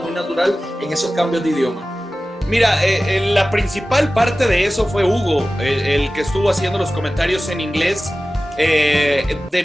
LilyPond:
<<
  \new Staff \with { instrumentName = "Soft synth lead" } { \time 4/4 \key g \minor \tempo 4 = 101 d''4 c''8 bes'4. r8 c''8 | d''4 f''4 g''4 d''8 ees''8 | f''4 g''4 a''4 f''8 c''8 | d''4 ees''8 f''4. r8 c''8 | }
  \new Staff \with { instrumentName = "Clean electric guitar" } { \time 4/4 \key g \minor ees'8 f'8 g'8 g'8 f'8 g'8 f'8 a'8 | d'8 f'8 g'8 g'8 f'8 g'8 f'8 a'8 | d'8 f'8 g'8 g'8 f'8 g'8 f'8 a'8 | ees'8 f'8 g'8 g'8 f'8 g'8 f'8 a'8 | }
  \new Staff \with { instrumentName = "Ambient pad" } { \time 4/4 \key g \minor << { bes'1~ | bes'1~ | bes'1 | bes'1 | } \\ { <f c' ees' g'>1 | <g d' f' a'>1~ | <g d' f' a'>1 | <f c' ees' g'>1 | } >> }
  \new Staff \with { instrumentName = "Picked electric bass" } { \clef bass \time 4/4 \key g \minor r1 | g,,8 g,,8 g,,8 g,,8. r16 g,,8 g,,8 f,,8 | g,,8 g,,8 g,,8 g,,8. r16 g,,8 g,,8 g,,8 | f,,8 f,,8 f,,8 f,,8. r16 f,,8 f,,8 c,8 | }
  \new DrumStaff \with { instrumentName = "Drums" } \drummode { \time 4/4 r4 r4 r4 r4 | <hh bd>8 hh8 <hh sn>8 hh8 <hh bd>8 hh8 <hh sn>8 <hh bd>8 | <hh bd>8 hh8 <hh sn>8 hh8 <hh bd>8 <hh bd>8 <hh sn>8 hh8 | <hh bd>8 hh8 <hh sn>8 hh8 <hh bd>8 hh8 <hh sn>8 <hh bd>8 | }
>>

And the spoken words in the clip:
muy natural en esos cambios de idioma? Mira, eh, eh, la principal parte de eso fue Hugo, el que estuvo haciendo los comentarios en inglés. de